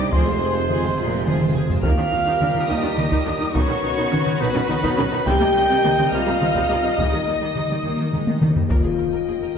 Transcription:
Already playing: C3 G3 D4 D5 D6
0.00 G3 D#4 G4 D#5
0.11 F1 F2 F3 G#3 C4 G#4 C5 C6, taiko
0.27 G#3 F4 C5
0.40 F3 C4 G#4
0.55 G#3 F4 C5
0.69 F3 C4 G#4, taiko mid
0.84 G#3 F4 C5, taiko mid
0.98 F1 A#2 F3 C4 G#4
1.11 G#3 F4 C5
1.26 G#2 F3 C4 G#4, taiko mid
1.41 G#3 F4 C5, taiko mid
1.55 F2 F3 C4 G#4, taiko mid
1.69 G#3 F4 C5, taiko low
1.83 D#2 D#3 G3 D#4 F4 G4 A#4 F5 F6, taiko
1.98 D#2 D#3 D4
2.12 D#2 D#3 D#4
2.27 D#2 D#3 D#4
2.40 D#2 D#3 D4, taiko mid
2.55 D#2 D#3 D#4, taiko mid
2.68 D#2 A#2 D#3 D#4 D#5 D#6
2.83 D#2 D#3 D4
2.97 D#2 D#3 D#4, taiko mid
3.11 D#2 D#3 D#4, taiko
3.25 D#2 D#3 D4
3.39 D#2 D#3 D#4
3.53 B1 B2 D#3 F#3 C#4 D#4 F#4 B4 C#5 C#6, taiko
3.68 B2 D#3 C#4
3.83 B1 B2 D#3 D#4
3.97 B2 D#3 D#4
4.11 B1 B2 D#3 C#4, taiko mid
4.26 B2 D#3 D#4, taiko mid
4.40 B1 B2 D#3 B3 D#4 B4 B5
4.54 B2 D#3 C#4
4.68 B1 B2 D#3 D#4, taiko mid
4.83 B2 D#3 D#4, taiko
4.97 B1 B2 D#3 C#4
5.12 B2 D#3 D#4
5.26 C2 C3 G3 C4 D#4 G4 D#5 G5 G6, taiko
5.41 C3 G3 A#3
5.54 C2 C3 G3 C4
5.69 C3 G3 C4
5.84 C2 C3 G3 A#3, taiko mid
5.98 C3 G3 C4, taiko mid
6.12 C2 C3 G3 C4 F4 F5 F6
6.26 C3 G3 A#3
6.41 C2 C3 G3 C4, taiko mid
6.54 C3 G3 C4, taiko
6.69 C2 C3 G3 A#3
6.82 C3 G3 C4
6.98 D#2 D#3 G3 A#3 D#4 D#5 D#6, taiko
7.06 D#3
7.11 D#3 G3 G#3
7.22 D#3
7.26 D#2 D#3 G3 A#3
7.37 D#3 G3 A#3
7.42 D#3
7.52 D#2 D#3 G3 G#3, taiko mid
7.57 D#3
7.67 D#3 G3 A#3, taiko mid
7.75 D#3
7.82 D#2 D#3 A#3
7.89 D#3
7.97 D#3
8.05 D#3
8.12 D#2 D#3 G#3, taiko mid
8.19 D#3
8.27 D#3, taiko high
8.33 D#3
8.41 D#2 D#3 G3, taiko mid
8.49 D#3
8.56 D#3, taiko low
8.70 D#2 F4 A#4 D#5 G5, taiko, impact
8.83 D#2 G#4
8.98 D#2 A#4
9.13 D#2 A#4
9.27 D#2 G#4
9.41 D#2 A#4

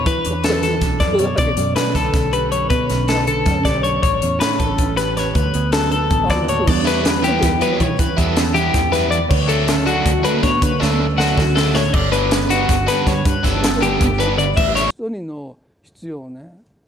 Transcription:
Already playing: E3 F#3 E4
0.06 E2 E3 B4, kick, closed hi-hat
0.25 E2 D4, closed hi-hat
0.44 F#3 A4, snare, closed hi-hat
0.62 E3 A4, snare, closed hi-hat
0.81 B1 D4, kick, snare, closed hi-hat
1.00 F#2 D4 D5, kick, snare, closed hi-hat
1.10 E4
1.19 B2 C#5, closed hi-hat
1.38 B1 B2 D5, kick, closed hi-hat
1.57 F#2 C#4, closed hi-hat
1.76 F#3 B4, snare, closed hi-hat
1.85 A3
1.93 B1 D3 A4, kick, snare, closed hi-hat
2.14 B1 C#4, kick, snare, closed hi-hat
2.33 G4 B4, closed hi-hat
2.52 F#2 C#5, closed hi-hat
2.70 B2 B4, kick, closed hi-hat
2.90 B1 C#4, snare, closed hi-hat
3.08 A3 A4, snare, closed hi-hat
3.27 D3 A4, closed hi-hat
3.46 F#2 C#4, kick, snare, closed hi-hat
3.65 B1 G4 D5, kick, snare, closed hi-hat
3.83 F#2 C#5, closed hi-hat
4.02 A1 A2 C#5, kick, closed hi-hat
4.22 E2 C#4, closed hi-hat
4.40 A3 B4, snare, closed hi-hat
4.59 A1 E3 A4, kick, closed hi-hat
4.78 A1 C#4, kick, closed hi-hat
4.97 G4 B4, snare, closed hi-hat
5.15 E2 C#5, snare, closed hi-hat
5.35 D2 B4, kick, closed hi-hat
5.54 D2 B3, closed hi-hat
5.72 F#3 A4, snare, closed hi-hat
5.91 D3 A4, closed hi-hat
6.10 A1 B3, kick, closed hi-hat
6.30 D#2 F#4 D5, kick, snare, closed hi-hat
6.48 A2 C#5, closed hi-hat
6.66 E2 E3 G3 B3 D4 D5, kick, crash
6.85 E3 G3 B3 E4 B4, snare, closed hi-hat
7.04 B3, snare, closed hi-hat
7.22 E3 G3 B3 E4 G4, closed hi-hat
7.43 E2, kick, snare, closed hi-hat
7.61 E3 G3 B3 E4 B4, closed hi-hat
7.79 B2 E3 C#5, kick, closed hi-hat
7.98 E2 E3 B4, kick, closed hi-hat
8.17 E2 E3 G3 B3 E4 A4, kick, closed hi-hat
8.36 B3, snare, closed hi-hat
8.54 E3 G3 B3 E4 G4, closed hi-hat
8.73 E2 G2, kick, snare, closed hi-hat
8.91 F#2 E3 G3 B3 E4 B4, snare, closed hi-hat
9.10 E2 D5, closed hi-hat
9.29 D2 C#5, kick, crash
9.48 D3 F#3 A3 D4 A4, closed hi-hat
9.68 C#4, snare, closed hi-hat
9.86 D3 F#3 A3 D4 F#4, closed hi-hat
10.06 D2, kick, closed hi-hat
10.23 D3 F#3 A3 D4 B4, closed hi-hat
10.42 A2 D3 C#5, kick, snare, closed hi-hat
10.60 D2 D3 B4, kick, closed hi-hat
10.80 D2 D3 F#3 A3 D4 A4, snare
11.00 C#4
11.18 D3 F#3 A3 D4 F#4, snare
11.38 D2, kick, snare
11.55 D3 F#3 A3 D4 A4, snare
11.75 A2 C#5, snare
11.93 G1 G2 D5, kick, crash
12.12 D3 G3 B3 D4 B4, closed hi-hat
12.31 B3, snare, closed hi-hat
12.49 D3 G3 B3 D4 F#4, closed hi-hat
12.69 G1, kick, snare, closed hi-hat
12.87 D3 G3 B3 D4 B4, snare, closed hi-hat
13.06 G2 D3 C#5, kick, snare, closed hi-hat
13.25 G2 B4, kick, closed hi-hat
13.43 G1 D3 G3 B3 D4 A4, kick, snare, closed hi-hat
13.63 B3, snare, closed hi-hat
13.80 D3 G3 B3 D4 G4, closed hi-hat
14.01 G1, kick, closed hi-hat
14.18 D3 G3 B3 D4 B4, closed hi-hat
14.38 D3 D5, closed hi-hat
14.57 A1 A2 E5, kick, crash
14.75 E3 G3 C#4 E4 C#5, snare, closed hi-hat

